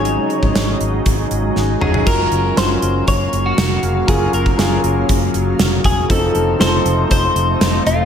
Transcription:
<<
  \new Staff \with { instrumentName = "Clean electric guitar" } { \time 4/4 \key ges \lydian \tempo 4 = 119 des''2. r8 aes'8 | bes'4 c''4 des''8. ges'4~ ges'16 | aes'8 bes'4 r2 aes'8 | a'4 c''4 c''4. f'8 | }
  \new Staff \with { instrumentName = "Grand piano" } { \time 4/4 \key ges \lydian <ges des' ees' aes'>4. r2 <ges des' ees' aes'>8 | <ges des' f' bes'>4 <ges des' f' bes'>2 r4 | <ges des' f' bes'>4 <ges des' f' aes'>2 r4 | <f c' ees' a'>4 <f c' ees' a'>2 r4 | }
  \new Staff \with { instrumentName = "Ambient pad" } { \clef bass \time 4/4 \key ges \lydian <des ges aes ees'>1 | <des ges bes f''>1~ | <des ges bes f''>1 | <c f a ees'>1 | }
  \new Staff \with { instrumentName = "Fingered electric bass" } { \clef bass \time 4/4 \key ges \lydian aes,,8 r16 aes,,16 aes,,8 aes,,8 aes,,8 aes,,8 aes,,8 f,,8 | ges,,8 ges,,8 ges,,8 ges,,8 ges,,8 ges,,8 f,,8 f,,8 | ges,,8 ges,,8 ges,,8 ges,,8 ges,,8 ges,,8 f,,8 e,,8 | f,,8 f,,8 f,,8 f,,8 f,,8 f,,8 f,,8 e,,8 | }
  \new DrumStaff \with { instrumentName = "Drums" } \drummode { \time 4/4 hh8 hh16 bd16 <hh sn>8 hh8 <hh bd>8 hh8 sn8 toml16 tomfh16 | <cymc bd>8 hh8 <hh sn>8 hh8 <hh bd>8 hh8 <hh sn>8 hh8 | <hh bd>8 hh16 bd16 <hh sn>8 hh8 <hh bd>8 hh8 <hh sn>8 <hh bd>8 | <hh bd>8 hh8 <hh sn>8 hh8 <hh bd>8 hh8 <hh sn>8 hh8 | }
>>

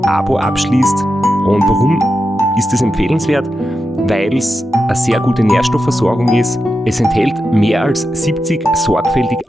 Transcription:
<<
  \new Staff \with { instrumentName = "Music box" } { \time 3/4 \key e \minor \tempo 4 = 76 g''8 d'''8 b''8 b''8 a''8 g''8 | a''2 r4 | g''8 d'''8 b''4 fis''4 | g''2 a''8 g''8 | }
  \new Staff \with { instrumentName = "Nylon-string guitar" } { \time 3/4 \key e \minor g,8 d8 g8 b8 d'8 b8 | g,8 e8 g8 b8 e'8 b8 | b,8 g8 b,8 fis8 dis'8 fis'8 | e8 b8 g'8 b'8 d''8 b'8 | }
>>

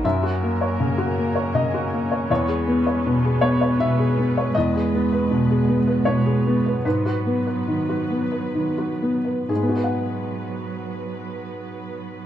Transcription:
<<
  \new Staff \with { instrumentName = "Felt piano" } { \time 3/4 \key gis \minor \tempo 4 = 78 << { e''2 dis''4 | cis''4 r8 cis''8 e''4 | dis''2 cis''4 | b'4 r2 |
<gis, gis b fis' gis' b' fis''>2. | } \\ { fis,16 fis'16 ais16 cis''16 cis16 fis'16 ais16 cis''16 cis16 fis'16 ais16 cis''16 | e,16 gis'16 b16 cis''16 b,16 gis'16 b16 cis''16 b,16 gis'16 b16 cis''16 | e,16 gis'16 b16 b'16 b,16 gis'16 b16 b'16 b,16 gis'16 b16 b'16 | gis,16 fis'16 b16 b'16 dis16 fis'16 b16 b'16 dis16 fis'16 b16 b'16 |
r2. | } >> }
  \new Staff \with { instrumentName = "String section" } { \time 3/4 \key gis \minor << { <fis ais'>2. | <gis b'>2.~ | <gis b'>2. | <fis b'>2. |
<fis b'>2. | } \\ { cis'2.~ | cis'2. | b2.~ | b2. |
b2. | } >> }
  \new Staff \with { instrumentName = "Cello" } { \clef bass \time 3/4 \key gis \minor ais2. | b2. | gis2. | fis2~ fis8. r16 |
fis2. | }
>>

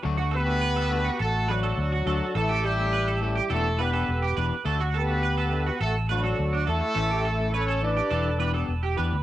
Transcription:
<<
  \new Staff \with { instrumentName = "Clean electric guitar" } { \time 4/4 \key d \major \tempo 4 = 104 r16 fis'16 a'8 b'16 a'8 fis'16 a'8 b'16 a'8 fis'16 a'8 | a'16 g'16 a'8 b'16 a'8 g'16 a'8 b'16 a'8 g'16 b'8 | a'16 fis'16 a'8 b'16 a'8 fis'16 a'8 b'16 a'8 d'16 a'8 | a'16 g'16 a'8 b'16 a'8 g'16 a'8 b'16 a'8 g'16 b'8 | }
  \new Staff \with { instrumentName = "Horn section" } { \time 4/4 \key d \major r8 <b g' b'>4. <a fis' a'>8 <fis d' fis'>4. | <a e' a'>8 <g e' g'>4 <g e' g'>8 <a e' a'>8 <b g' b'>4 r8 | r8 <b g' b'>4. <a fis' a'>8 <fis d' fis'>4 <a e' a'>8~ | <a e' a'>4 <cis' a' cis''>8 <d' b' d''>4. r4 | }
  \new Staff \with { instrumentName = "Clean electric guitar" } { \time 4/4 \key d \major <fis a d' fis'>16 <a d' fis'>16 r16 <a d' fis'>16 r8 <a d' fis'>16 r8. <fis a d' fis'>16 <a d' fis'>16 r8 <fis a d' fis'>16 r16 | <e a'>16 <a cis' a'>16 r16 <a cis' a'>16 r8 <e a cis' a'>16 r16 <e b d' g'>16 r16 <e b d' g'>16 <b d' g'>16 r8 <e b d' g'>16 r16 | <a d' fis'>16 <d' fis'>16 r16 <d' fis'>16 r8 <a d'>16 r8. <a d' fis'>16 <d' fis'>16 r8 <a d' fis'>16 r16 | <e a cis' a'>16 <a cis' a'>16 r16 <a cis' a'>16 r8 <e a cis' a'>16 r16 <e d' g'>16 r16 <e b d' g'>16 <b d' g'>16 r8 <e b d' g'>16 r16 | }
  \new Staff \with { instrumentName = "Fingered electric bass" } { \clef bass \time 4/4 \key d \major d,2 a,,4 d,8 d,16 r16 | a,,2 e,,4 e,,8 e,,16 r16 | d,2 a,,4 d,8 e,16 r16 | a,,2 e,,4 e,,8 e,16 d,16 | }
>>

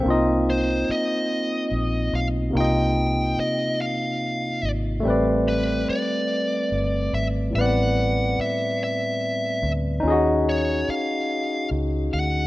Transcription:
<<
  \new Staff \with { instrumentName = "Lead electric guitar" } { \time 6/8 \key a \dorian \tempo 4. = 48 r8 c''8 ees''4. f''8 | g''4 ees''8 f''4 r8 | r8 b'8 d''4. e''8 | fis''4 e''8 e''4 r8 |
r8 cis''8 eis''4 r8 fis''8 | }
  \new Staff \with { instrumentName = "Tine electric piano" } { \time 6/8 \key a \dorian <bes c' d' ees' f' ees''>2. | <c bes ees' f' ees''>2. | <g a c' b' d''>2. | <a, g b c' b' d''>2. |
<cis' dis' eis' fis' gis' dis''>2. | }
  \new Staff \with { instrumentName = "Fingered electric bass" } { \clef bass \time 6/8 \key a \dorian c,4 r4 bes,,8 b,,8 | c,4 r4. gis,,8 | a,,4 r4 g,,8 gis,,8 | a,,4 r4. d,8 |
dis,4 r4 cis,8 d,8 | }
>>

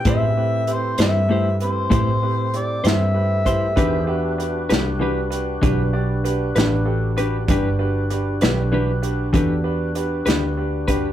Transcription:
<<
  \new Staff \with { instrumentName = "Harmonica" } { \time 12/8 \key e \minor \tempo 4. = 65 e''4 c''8 e''4 c''4. d''8 e''4.~ | e''4. r1 r8 | r1. | }
  \new Staff \with { instrumentName = "Clean electric guitar" } { \time 12/8 \key e \minor <a e' g' c''>8 r4 <e' g' c''>8 <a e' g' c''>8 r8 <a e' g' c''>8 r4 <e' g' c''>8 r8 <e' g' c''>8 | <e d' g' b'>8 r4 <d' g' b'>8 <e d' g' b'>8 r8 <e d' g' b'>8 r4 <d' g' b'>8 r8 <d' g' b'>8 | <e d' g' b'>8 r4 <d' g' b'>8 <e d' g' b'>8 r8 <e d' g' b'>8 r4 <d' g' b'>8 r8 <d' g' b'>8 | }
  \new Staff \with { instrumentName = "Grand piano" } { \time 12/8 \key e \minor <c' e' g' b'>8 <c' e' g' b'>8 <c' e' g' b'>8 <c' e' g' b'>8 <c' e' g' b'>8 <c' e' g' b'>8 <c' e' g' b'>8 <c' e' g' b'>8 <c' e' g' c''>8 <c' e' g' b'>8 <c' e' g' b'>8 <c' e' g' b'>8 | <d' fis' g' b'>8 <d' fis' g' b'>8 <d' fis' g' b'>8 <d' fis' g' b'>8 <d' fis' g' b'>8 <d' fis' g' b'>8 <d' fis' g' b'>8 <d' fis' g' d''>8 <d' fis' g' b'>8 <d' fis' g' b'>8 <d' fis' g' a'>8 <d' fis' g' b'>8 | <d' fis' g' b'>8 <d' fis' g' b'>8 <d' fis' g' b'>8 <d' fis' g' b'>8 <d' fis' g' b'>8 <d' fis' g' b'>8 <d' fis' g' a'>8 <d' fis' g' b'>8 <d' fis' g' b'>8 <d' fis' g' b'>8 <d' fis' g' b'>8 <d' fis' g' b'>8 | }
  \new Staff \with { instrumentName = "Tonewheel organ" } { \time 12/8 \key e \minor <c' cis' f' gis'>8 <a c' e' g'>1~ <a c' e' g'>4. | <dis g' gis' c''>8 <d' fis' g' b'>1~ <d' fis' g' b'>4. | <d' fis' g' b'>1. | }
  \new Staff \with { instrumentName = "Fingered electric bass" } { \clef bass \time 12/8 \key e \minor a,4. g,4. a,4. g,4. | e,4. c,4. b,,4. a,,4. | g,,4. b,,4. e,4. d,4. | }
  \new DrumStaff \with { instrumentName = "Drums" } \drummode { \time 12/8 <hh bd>4 hh8 <hh sn>4 hh8 <hh bd>4 hh8 <hh sn>4 <hh bd>8 | <hh bd>4 hh8 <hh sn>4 hh8 <hh bd>4 hh8 <hh sn>4 hh8 | <hh bd>4 hh8 <hh sn>4 hh8 <hh bd>4 hh8 <hh sn>4 <hh bd>8 | }
>>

